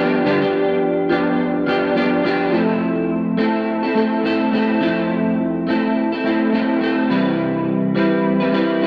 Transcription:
Already playing: F3 B3 D4
0.00 G4
0.25 G2 D3 F3 B3 D4 G4
0.42 F3 B3 D4 G4
1.09 F3 B3 D4 G4
1.66 F3 B3 D4 G4
1.95 F3 B3 D4 G4
2.24 F3 B3 D4 G4
2.52 F3 A3 C4 E4 A4
3.37 A3 C4 E4 A4
3.83 C4 E4 A4
3.95 A3 C4 E4 A4
4.23 A3 C4 E4 A4
4.52 A3 C4 E4 A4
4.81 F3 A3 C4 E4 A4
5.67 A3 C4 E4 A4
6.12 C4 E4 A4
6.24 A3 C4 E4 A4
6.53 A3 C4 E4 A4
6.81 A3 C4 E4 A4
7.09 C3 E3 G3 C4 E4 B4
7.95 G3 C4 E4 B4
8.40 G3 C4 E4 B4
8.51 G3 C4 E4 B4
8.81 G3 C4 E4 B4

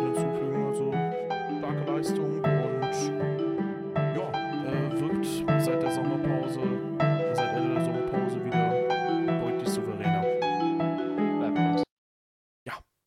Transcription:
Already playing: E4 G#4
0.16 E3 E5
0.36 F#4
0.54 G#3 G#4
0.92 E3 F#5
1.11 B4
1.30 G4 G5
1.49 D4
1.68 D3 D5
1.87 E4
2.06 G3 G4
2.44 D3 E5
2.63 A4
2.82 G5
3.01 D4
3.20 D3 D5
3.39 E4
3.58 G3 G4
3.96 D3 E5
4.15 A4
4.34 E4 G5
4.53 D4
4.72 D3 D5
4.91 E4
5.09 G3 G4
5.48 D3 E5
5.67 B4
5.86 G5
6.05 D4
6.24 D3 D5
6.43 E4
6.62 G3 G4
7.00 D3 E5
7.19 B4
7.38 F#4 G5
7.57 E4
7.76 E3 E5
7.94 F#4
8.14 G3 G4
8.52 E3 F#5
8.71 B4
8.90 G5
9.09 E4
9.28 E3 E5
9.47 F#4
9.66 G3 G4
10.04 E3 F#5
10.23 B4
10.41 D4 G#5
10.60 E4
10.80 E3 E5
10.98 F#4
11.18 G#3 G#4
11.56 E3 F#5
11.74 B4

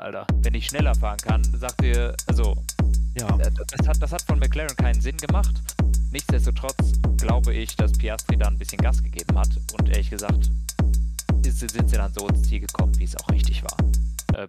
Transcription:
0.29 kick
0.44 closed hi-hat
0.69 closed hi-hat
0.79 kick
0.94 closed hi-hat
1.19 closed hi-hat
1.29 kick
1.44 closed hi-hat
1.69 closed hi-hat
1.79 kick
1.94 closed hi-hat
2.19 closed hi-hat
2.29 kick
2.44 closed hi-hat
2.69 closed hi-hat
2.79 kick
2.94 closed hi-hat
3.19 closed hi-hat
3.29 kick
3.44 closed hi-hat
3.69 closed hi-hat
3.79 kick
3.94 closed hi-hat
4.19 closed hi-hat
4.29 kick
4.44 closed hi-hat
4.69 closed hi-hat
4.79 kick
4.94 closed hi-hat
5.19 closed hi-hat
5.29 kick
5.44 closed hi-hat
5.69 closed hi-hat
5.79 kick
5.94 closed hi-hat
6.19 closed hi-hat
6.29 kick
6.44 closed hi-hat
6.69 closed hi-hat
6.79 kick
6.94 closed hi-hat
7.04 kick
7.19 closed hi-hat
7.29 kick
7.44 closed hi-hat
7.69 closed hi-hat
7.79 kick
7.94 closed hi-hat
8.19 closed hi-hat
8.29 kick
8.44 closed hi-hat
8.69 closed hi-hat
8.79 kick
8.94 closed hi-hat
9.19 closed hi-hat
9.29 kick
9.44 closed hi-hat
9.69 closed hi-hat
9.79 kick
9.94 closed hi-hat
10.19 closed hi-hat
10.29 kick
10.44 closed hi-hat
10.69 closed hi-hat
10.79 kick
10.94 closed hi-hat
11.19 closed hi-hat
11.29 kick
11.44 closed hi-hat
11.69 closed hi-hat
11.79 kick
11.94 closed hi-hat
12.19 closed hi-hat
12.29 kick
12.44 closed hi-hat
12.69 closed hi-hat
12.79 kick
12.94 closed hi-hat
13.19 closed hi-hat
13.29 kick
13.44 closed hi-hat
13.69 closed hi-hat
13.79 kick
13.94 closed hi-hat
14.19 closed hi-hat
14.29 kick

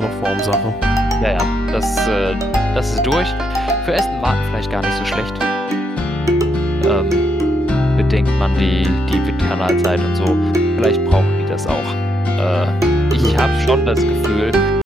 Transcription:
Already playing: G1 G3 B3 D4 F4 G4 D5
0.24 G3 B3 D4 G4
0.39 D#5
0.52 G3 B3 D4 G4 F5
0.81 G1 G2 D#3 G3 A#3 D#4 G4
0.97 G5
1.11 G#5
1.38 G3 A#3 D#4 F4 G4 A#5
1.68 D#4
1.83 G5
1.96 G3 A#3 D#4 G4 D#5
2.25 G3 A#3 D#4 G4
2.41 D5
2.53 G#1 G#3 C4 F4 G#4 G5
2.98 F5
3.11 G#3 C4 F4 G4 G#4 G#5
3.40 F4
3.55 G5
3.68 G#3 C4 F4 G#4 F5
3.97 C4 F4 G#4 G5
4.25 G1 G2 D3 G3 B3 D4 B4
4.82 G3 B3 D4 G4 B4
5.12 F4
5.39 G3 B3 D4 G4 B4
5.67 G3 B3 D4 B4
5.96 D2 D3 F3 D4 F4 G#4
6.28 F4
6.41 G#4
6.54 F3 D4 F4 G#4
6.83 D4 F4 G4 G#4
7.10 F3 D4 F4 G#4
7.40 D#4
7.68 C2 C3 D#3 G3 C4 G4
8.25 G3 C4 D4 G4
8.54 G3 C4 D4 G4
8.83 G3 C4 D4 G4
9.11 G3 C4 D4 G4
9.40 F2 F3 G#3 C4 F4 G4
9.69 F4
9.84 G#4
9.97 G#3 C4 F4 G4
10.27 D#4
10.53 G#3 C4 F4 G4
10.82 C4 F4 G4
11.11 G2 D3 F3 C4 D4 G4
11.68 G2 F3 B3 F4 G4
12.25 F3 B3 F4 G4
12.54 F3 B3 F4 G4
12.82 D2 D3 F3 D4 F4 G#4
13.11 G#4
13.25 A#4
13.39 F3 D4 F4 G4 G#4
13.68 G4 G#4
13.96 F3 D4 F4 G#4
14.24 D4 F4 G#4
14.53 G1 G2 D3 G3 C4 D4 G4

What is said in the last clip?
noch Formsache. Ja, ja, das, äh, das ist durch. Für Aston Martin vielleicht gar nicht so schlecht. Ähm, bedenkt man die, die Windkanalzeit und so. Vielleicht brauchen die das auch. Äh, ich habe schon das Gefühl,